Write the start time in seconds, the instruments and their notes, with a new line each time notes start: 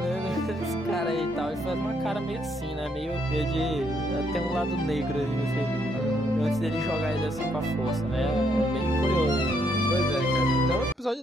Already playing: double bass section E1, violin section C5 G5 C6
0.11 double bass section F1, cello section A3, violin section A4 F5 D6
0.35 viola section D4, violin section D5 A5
0.60 viola section E4, violin section A4 F5 D6
0.84 double bass section G1, viola section F4, violin section G4 D5 F5
1.09 violin section B4 F5 G5
1.34 viola section D4, violin section G4 D5 F5
1.52 viola section D4
1.59 double bass section C2, cello section E3, viola section C4, violin section G4 E5 C6
1.84 violin section C5 G5
2.09 violin section G4 E5 C6
2.34 violin section C5 G5 A5
2.60 violin section G4 E5 B5
2.85 violin section C5 G5 C6
3.09 double bass section C2, cello section C3, viola section G3 E4, violin section E4 E5
3.58 violin section F4 F5
3.82 double bass section B1, cello section B2, viola section D4, violin section G4 G5
4.30 violin section B4 B5
4.54 double bass section C2, cello section C3, viola section C4, violin section A4 A5
4.78 violin section G4 G5
5.01 violin section F4 F5
5.25 double bass section B1, cello section B2, viola section G3, violin section E4 E5
5.97 double bass section A1, cello section A2, viola section A3 C4, violin section C4 C5
6.44 violin section D4 D5
6.67 double bass section G#1, cello section G#2, viola section E3 B3, violin section E4 E5
7.15 violin section G#4 G#5
7.38 double bass section A1, cello section A2, viola section C4, violin section F4 F5
7.62 violin section E4 E5
7.87 violin section D4 D5
8.10 double bass section C2, cello section C2, viola section E3 C4, violin section C4 C5
8.33 viola section A3
8.57 viola section G3
8.80 cello section D2, double bass section D2, viola section F3, violin section A4 A5
9.04 violin section C5 C6
9.28 violin section F5 F6
9.40 violin section E5 E6
9.51 double bass section G1, cello section G2, viola section F3 B3, violin section D5 D6
9.75 viola section A3
9.98 viola section B3
10.22 double bass section C2, cello section C3, viola section E3 C4, violin section C5 C6
10.45 violin section B4 B5
10.69 violin section C5 C6
10.82 violin section D5 D6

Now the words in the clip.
né? Esse cara aí e tal. Ele faz uma cara meio assim, né? Meio, meio de. Tem um lado negro ali, assim. Uhum. Antes dele jogar ele assim com a força, né? É bem curioso. Pois é, cara. Então, episódio